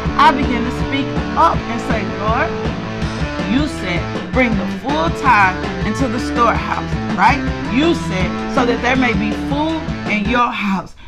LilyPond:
<<
  \new Staff \with { instrumentName = "Distorted electric guitar" } { \time 4/4 \key d \major \tempo 4 = 162 <d a d'>4 <d a d'>8 <a d'>8 <d a d'>4 <d a d'>8 <a d'>8 | <a, e a>4 <a, e a>8 <e a>8 <a, e a>4 <a, e a>8 <e a>8 | <a, a>8 <d d'>4 <e e'>4 <a, a>8 r8 <c c'>8 | <g, g>8 r8 <d d'>8 <a, a>8 a,8 <d d'>8 <c c'>8 <a a'>8 |
<a, a>8 <d d'>4 <e e'>4 <a, a>8 r8 <c c'>8 | <c c'>8 <e e'>4. <a, a>4 <c c'>8 <d d'>8 | <a, a>8 <d d'>4 <e e'>4 <a, a>8 r8 <c c'>8 | }
  \new Staff \with { instrumentName = "Picked electric bass" } { \clef bass \time 4/4 \key d \major d,8 d,8 d,8 d,8 a,8 b,8 d,8 d,8 | a,,8 a,,8 a,,8 a,,8 e,8 g,8 a,,8 a,,8 | a,,8 d,4 e,4 a,,8 r8 c,8 | g,,8 r8 d,8 a,,8 a,,8 d,8 c,8 a,8 |
a,,8 d,4 e,4 a,,8 r8 c,8 | c,8 e,4. a,,4 c,8 d,8 | r8 d,4 e,4 a,,8 r8 c,8 | }
  \new DrumStaff \with { instrumentName = "Drums" } \drummode { \time 4/4 <cymc bd>4 <cymc bd sn>4 <cymc bd>4 <cymc bd sn>4 | <cymc bd>4 <cymc bd sn>4 <cymc bd>4 <cymc bd sn>4 | <cymc bd>8 <bd cymr>8 <cymr sn>8 <bd cymr>8 cymr8 <bd cymr>8 <cymr sn>8 <bd cymr>8 | <bd cymr>8 cymr8 <cymr sn>8 <bd cymr>8 <bd cymr>8 cymr8 <cymr sn>8 <bd cymr>8 |
<bd cymr>8 cymr8 <cymr sn>8 <bd cymr>8 cymr8 <bd cymr>8 <cymr sn>8 <bd cymr>8 | <bd cymr>8 cymr8 <cymr sn>8 cymr8 <bd cymr>8 cymr8 <cymr sn>8 sn8 | <cymc bd>8 <bd cymr>8 <cymr sn>8 <bd cymr>8 cymr8 <bd cymr>8 <cymr sn>8 <bd cymr>8 | }
>>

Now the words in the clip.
I began to speak up and say, Lord, you said, bring the full tithe into the storehouse, right? You said, so that there may be food in your house.